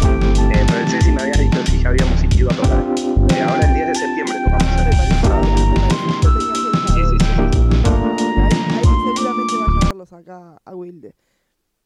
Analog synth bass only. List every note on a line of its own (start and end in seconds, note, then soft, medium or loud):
0.03 0.50 G1 medium
0.55 0.67 G1 medium
1.34 1.50 G1 medium
1.67 2.29 D1 medium
2.32 2.47 G1 medium
2.64 2.80 G1 loud
3.16 3.28 G1 medium
4.45 5.22 D1 medium
5.25 5.72 G1 medium
5.75 5.88 G1 medium
6.88 7.50 D1 medium
7.53 7.82 A#1 medium
7.86 8.01 G1 loud
8.36 8.49 G1 medium
9.67 9.91 D1 medium